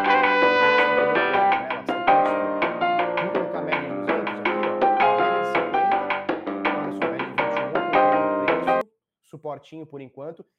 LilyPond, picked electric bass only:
\new Staff \with { instrumentName = "Picked electric bass" } { \clef bass \time 4/4 \key c \minor \tempo 4 = 164 g,4. d,4. c,4~ | c,4. g,4. bes,,4~ | bes,,4. f,4 g,8 aes,4~ | aes,4. c,4. g,,4~ |
g,,4. g,4. c,4~ | c,4. g,4. f,4 | }